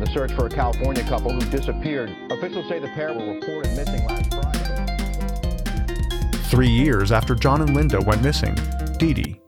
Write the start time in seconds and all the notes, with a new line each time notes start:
0.06 G#1 G#3 C4 D#4 G#4, kick, closed hi-hat
0.17 closed hi-hat
0.28 F4, closed hi-hat
0.40 G#1, kick, closed hi-hat
0.51 G4, closed hi-hat
0.62 G1, kick
0.73 F4, closed hi-hat
0.84 G#1, kick, closed hi-hat
0.96 snare, clap, closed hi-hat
1.07 G4, closed hi-hat
1.18 closed hi-hat
1.29 F4, closed hi-hat
1.40 snare, clap, closed hi-hat
1.46 closed hi-hat
1.52 closed hi-hat
1.57 closed hi-hat
1.63 closed hi-hat
1.85 D#4 F4
2.07 G4
2.30 A#4
2.53 G#4
2.86 G4
3.08 F4
3.19 D#4
3.42 G4
3.64 D#1 F3 D#5, kick, closed hi-hat, crash
3.76 closed hi-hat
3.87 G3 F5, closed hi-hat
3.98 D#1, kick, closed hi-hat
4.09 F4 G5, closed hi-hat
4.17 D#1, kick, closed hi-hat
4.24 closed hi-hat
4.31 F4 F5, closed hi-hat
4.43 G1, kick, closed hi-hat
4.54 F3, snare, clap, closed hi-hat
4.65 G5, closed hi-hat
4.76 G3, closed hi-hat
4.87 F5, closed hi-hat
4.99 G3, snare, clap, closed hi-hat
5.06 closed hi-hat
5.14 closed hi-hat
5.20 G3, closed hi-hat
5.29 closed hi-hat
5.36 closed hi-hat
5.43 D#1 F3 D#5, kick, closed hi-hat
5.51 closed hi-hat
5.58 closed hi-hat
5.66 G3 G5, snare, clap, closed hi-hat
5.77 D#1, kick, closed hi-hat
5.88 F4 A#5, closed hi-hat
5.96 D#1, kick, closed hi-hat
6.03 closed hi-hat
6.10 F4 G#5, open hi-hat
6.22 D#1, kick, closed hi-hat
6.33 F3, snare, clap, closed hi-hat
6.44 F1 G5, closed hi-hat
6.55 D#1 G3, kick, closed hi-hat
6.67 A#5, kick, closed hi-hat
6.78 G3, closed hi-hat
6.85 closed hi-hat
6.93 closed hi-hat
7.00 G1 G3, closed hi-hat
7.08 closed hi-hat
7.15 closed hi-hat
7.22 C2 C3 C6, kick, closed hi-hat
7.30 closed hi-hat
7.38 closed hi-hat
7.45 D#3 F5, closed hi-hat
7.56 C2, kick, closed hi-hat
7.67 D#4 G5, closed hi-hat
7.75 A#1, kick, closed hi-hat
7.82 closed hi-hat
7.90 D#4 F5, closed hi-hat
8.01 C2, kick, closed hi-hat
8.12 C3, snare, clap, closed hi-hat
8.23 G5, closed hi-hat
8.34 D#3, closed hi-hat
8.46 F5, closed hi-hat
8.57 D#3, snare, clap, closed hi-hat
8.64 closed hi-hat
8.72 closed hi-hat
8.79 D#3, closed hi-hat
8.87 closed hi-hat
8.94 closed hi-hat
9.02 C2 C3 D#5, kick, closed hi-hat
9.09 closed hi-hat
9.17 closed hi-hat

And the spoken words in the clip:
the search for a California couple who disappeared. Officials say the pair were reported missing last Friday. Three years after John and Linda went missing, Dee Dee